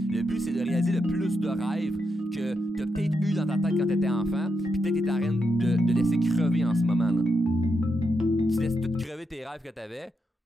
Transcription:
0, 0, Header, 1, 2, 480
1, 0, Start_track
1, 0, Tempo, 565504
1, 570, Time_signature, 4, 2, 24, 8
1, 7669, End_track
2, 0, Start_track
2, 0, Title_t, "Marimba"
2, 0, Program_c, 0, 12
2, 0, Note_on_c, 0, 55, 51
2, 84, Note_on_c, 0, 58, 51
2, 181, Note_off_c, 0, 55, 0
2, 246, Note_on_c, 0, 63, 57
2, 344, Note_off_c, 0, 58, 0
2, 410, Note_on_c, 0, 58, 53
2, 505, Note_off_c, 0, 63, 0
2, 571, Note_off_c, 0, 58, 0
2, 577, Note_on_c, 0, 53, 63
2, 729, Note_on_c, 0, 56, 55
2, 887, Note_on_c, 0, 63, 67
2, 987, Note_off_c, 0, 56, 0
2, 1048, Note_on_c, 0, 56, 58
2, 1147, Note_off_c, 0, 63, 0
2, 1211, Note_on_c, 0, 63, 51
2, 1309, Note_off_c, 0, 56, 0
2, 1371, Note_on_c, 0, 56, 54
2, 1472, Note_off_c, 0, 63, 0
2, 1512, Note_off_c, 0, 53, 0
2, 1533, Note_on_c, 0, 63, 51
2, 1632, Note_off_c, 0, 56, 0
2, 1695, Note_on_c, 0, 56, 47
2, 1791, Note_off_c, 0, 63, 0
2, 1862, Note_on_c, 0, 63, 49
2, 1952, Note_off_c, 0, 56, 0
2, 2011, Note_on_c, 0, 56, 54
2, 2115, Note_off_c, 0, 63, 0
2, 2174, Note_on_c, 0, 63, 53
2, 2272, Note_off_c, 0, 56, 0
2, 2337, Note_on_c, 0, 56, 53
2, 2435, Note_off_c, 0, 63, 0
2, 2500, Note_off_c, 0, 56, 0
2, 2507, Note_on_c, 0, 51, 75
2, 2657, Note_on_c, 0, 55, 60
2, 2819, Note_on_c, 0, 63, 58
2, 2917, Note_off_c, 0, 55, 0
2, 2980, Note_on_c, 0, 55, 67
2, 3077, Note_off_c, 0, 63, 0
2, 3144, Note_on_c, 0, 65, 68
2, 3237, Note_off_c, 0, 55, 0
2, 3311, Note_on_c, 0, 55, 66
2, 3399, Note_off_c, 0, 65, 0
2, 3436, Note_off_c, 0, 51, 0
2, 3473, Note_on_c, 0, 63, 63
2, 3562, Note_off_c, 0, 55, 0
2, 3635, Note_on_c, 0, 55, 52
2, 3722, Note_off_c, 0, 63, 0
2, 3793, Note_on_c, 0, 63, 58
2, 3884, Note_off_c, 0, 55, 0
2, 3948, Note_on_c, 0, 55, 68
2, 4043, Note_off_c, 0, 63, 0
2, 4110, Note_on_c, 0, 65, 70
2, 4200, Note_off_c, 0, 55, 0
2, 4277, Note_on_c, 0, 55, 59
2, 4360, Note_off_c, 0, 65, 0
2, 4427, Note_off_c, 0, 55, 0
2, 4434, Note_on_c, 0, 46, 71
2, 4598, Note_on_c, 0, 58, 66
2, 4753, Note_on_c, 0, 53, 64
2, 4842, Note_off_c, 0, 58, 0
2, 4909, Note_on_c, 0, 58, 69
2, 5000, Note_off_c, 0, 53, 0
2, 5057, Note_on_c, 0, 62, 81
2, 5157, Note_off_c, 0, 58, 0
2, 5215, Note_on_c, 0, 58, 63
2, 5311, Note_off_c, 0, 62, 0
2, 5354, Note_off_c, 0, 46, 0
2, 5373, Note_on_c, 0, 53, 59
2, 5471, Note_off_c, 0, 58, 0
2, 5533, Note_on_c, 0, 58, 53
2, 5630, Note_off_c, 0, 53, 0
2, 5693, Note_on_c, 0, 53, 58
2, 5789, Note_off_c, 0, 58, 0
2, 5848, Note_on_c, 0, 58, 62
2, 5947, Note_off_c, 0, 53, 0
2, 6020, Note_on_c, 0, 62, 72
2, 6104, Note_off_c, 0, 58, 0
2, 6164, Note_on_c, 0, 58, 67
2, 6269, Note_off_c, 0, 62, 0
2, 6326, Note_off_c, 0, 58, 0
2, 6333, Note_on_c, 0, 41, 71
2, 6480, Note_on_c, 0, 57, 63
2, 6645, Note_on_c, 0, 48, 63
2, 6738, Note_off_c, 0, 57, 0
2, 6808, Note_on_c, 0, 57, 73
2, 6900, Note_off_c, 0, 48, 0
2, 6961, Note_on_c, 0, 64, 87
2, 7062, Note_off_c, 0, 57, 0
2, 7125, Note_on_c, 0, 57, 71
2, 7219, Note_off_c, 0, 64, 0
2, 7258, Note_off_c, 0, 41, 0
2, 7279, Note_on_c, 0, 48, 70
2, 7380, Note_off_c, 0, 57, 0
2, 7439, Note_on_c, 0, 57, 57
2, 7536, Note_off_c, 0, 48, 0
2, 7599, Note_on_c, 0, 48, 63
2, 7669, Note_off_c, 0, 48, 0
2, 7669, Note_off_c, 0, 57, 0
2, 7669, End_track
0, 0, End_of_file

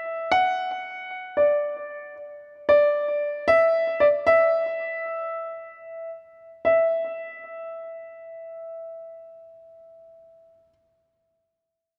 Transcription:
0, 0, Header, 1, 2, 480
1, 0, Start_track
1, 0, Tempo, 500000
1, 11507, End_track
2, 0, Start_track
2, 0, Title_t, "Grand piano"
2, 0, Program_c, 0, 0
2, 0, Note_on_c, 0, 76, 95
2, 303, Note_on_c, 0, 78, 107
2, 337, Note_off_c, 0, 76, 0
2, 1314, Note_on_c, 0, 74, 80
2, 1347, Note_off_c, 0, 78, 0
2, 2037, Note_off_c, 0, 74, 0
2, 2580, Note_on_c, 0, 74, 99
2, 3337, Note_on_c, 0, 76, 109
2, 3362, Note_off_c, 0, 74, 0
2, 3843, Note_on_c, 0, 74, 94
2, 3860, Note_off_c, 0, 76, 0
2, 3900, Note_off_c, 0, 74, 0
2, 4095, Note_on_c, 0, 76, 102
2, 5827, Note_off_c, 0, 76, 0
2, 6383, Note_on_c, 0, 76, 82
2, 10269, Note_off_c, 0, 76, 0
2, 11507, End_track
0, 0, End_of_file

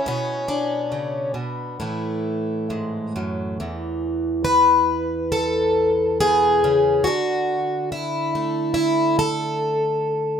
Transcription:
0, 0, Header, 1, 2, 480
1, 0, Start_track
1, 0, Tempo, 863309
1, 33, Time_signature, 4, 2, 24, 8
1, 993, Tempo, 904977
1, 1953, Tempo, 875912
1, 2913, Tempo, 862069
1, 4353, Tempo, 843882
1, 5755, End_track
2, 0, Start_track
2, 0, Title_t, "Twelve-string acoustic guitar"
2, 0, Program_c, 0, 25
2, 34, Note_on_c, 0, 47, 66
2, 43, Note_on_c, 0, 61, 80
2, 269, Note_on_c, 0, 62, 66
2, 510, Note_on_c, 0, 49, 54
2, 739, Note_off_c, 0, 47, 0
2, 743, Note_off_c, 0, 49, 0
2, 745, Note_on_c, 0, 47, 50
2, 754, Note_off_c, 0, 61, 0
2, 992, Note_off_c, 0, 47, 0
2, 992, Note_off_c, 0, 62, 0
2, 999, Note_on_c, 0, 45, 61
2, 1007, Note_on_c, 0, 52, 43
2, 1478, Note_on_c, 0, 44, 55
2, 1718, Note_off_c, 0, 44, 0
2, 1720, Note_on_c, 0, 42, 61
2, 1953, Note_off_c, 0, 42, 0
2, 1955, Note_on_c, 0, 40, 61
2, 1956, Note_off_c, 0, 45, 0
2, 2418, Note_on_c, 0, 71, 92
2, 2897, Note_on_c, 0, 69, 92
2, 3383, Note_off_c, 0, 69, 0
2, 3383, Note_off_c, 0, 71, 0
2, 3390, Note_on_c, 0, 68, 105
2, 3393, Note_on_c, 0, 47, 58
2, 3630, Note_off_c, 0, 47, 0
2, 3632, Note_on_c, 0, 49, 69
2, 3855, Note_on_c, 0, 66, 95
2, 3869, Note_off_c, 0, 49, 0
2, 3871, Note_off_c, 0, 68, 0
2, 3872, Note_on_c, 0, 50, 77
2, 3873, Note_off_c, 0, 40, 0
2, 3879, Note_off_c, 0, 52, 0
2, 4343, Note_off_c, 0, 66, 0
2, 4345, Note_on_c, 0, 64, 80
2, 4590, Note_on_c, 0, 57, 44
2, 4805, Note_off_c, 0, 64, 0
2, 4812, Note_on_c, 0, 64, 90
2, 5063, Note_off_c, 0, 64, 0
2, 5067, Note_on_c, 0, 69, 96
2, 5755, Note_off_c, 0, 50, 0
2, 5755, Note_off_c, 0, 57, 0
2, 5755, Note_off_c, 0, 69, 0
2, 5755, End_track
0, 0, End_of_file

